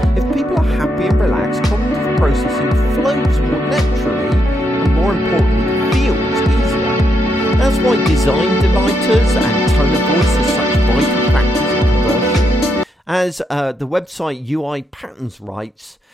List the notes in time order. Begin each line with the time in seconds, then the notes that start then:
0.03 D3 A3 B3 F#4, kick
0.17 B3
0.30 D4
0.44 F#4
0.57 A3, kick
0.70 B3
0.84 D4
0.97 F#4
1.10 A3, kick
1.24 B3
1.37 D4
1.51 F#4
1.64 A3, kick, cross-stick
1.78 B3
1.91 D4
2.04 F#4
2.18 A3, kick
2.31 B3
2.45 D4
2.58 F#4
2.71 A3, kick
2.85 B3
2.98 D4
3.12 F#4
3.25 A3, kick
3.39 B3
3.52 D4
3.65 F#4
3.78 A3, kick, cross-stick
3.92 B3
4.05 D4
4.19 F#4
4.32 B2 F#3 A3 C#4 A4, kick
4.46 C#4
4.59 F#4
4.72 A4
4.86 A3, kick
4.99 C#4
5.13 F#4
5.26 A4
5.39 A3, kick
5.53 C#4
5.66 F#4
5.79 A4
5.92 A3, kick, cross-stick
6.06 C#4
6.19 F#4
6.33 A4
6.46 A3, kick
6.59 C#4
6.73 F#4
6.86 A4
7.00 A3, kick
7.13 C#4
7.26 F#4
7.40 A4
7.53 A3, kick
7.66 C#4
7.80 F#4
7.93 A4
8.06 A3, kick, cross-stick
8.20 C#4
8.33 F#4
8.47 A4
8.60 B3 D4, kick
8.73 B3
8.87 D4, closed hi-hat
9.00 F#4
9.14 A3, kick
9.27 B3
9.41 D4, closed hi-hat
9.54 F#4
9.67 A3, kick
9.81 B3
9.94 D4, closed hi-hat
10.08 B4
10.21 A3, kick, cross-stick
10.35 B3
10.48 D4, closed hi-hat
10.61 F#4
10.75 A3, kick
10.88 B3
11.01 D4, closed hi-hat
11.15 F#4
11.28 A3, kick
11.42 B3
11.55 D4, closed hi-hat
11.68 F#4
11.82 A3, kick
11.95 B3
12.09 D4, closed hi-hat
12.22 B4
12.35 A3, kick, cross-stick
12.49 B3
12.62 D4, closed hi-hat
12.76 F#4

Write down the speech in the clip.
If people are happy and relaxed, cognitive processing flows more naturally and, more importantly, feels easier. That's why design delighters and tone of voice are such vital factors in conversion. As uh, the website UI Patterns writes,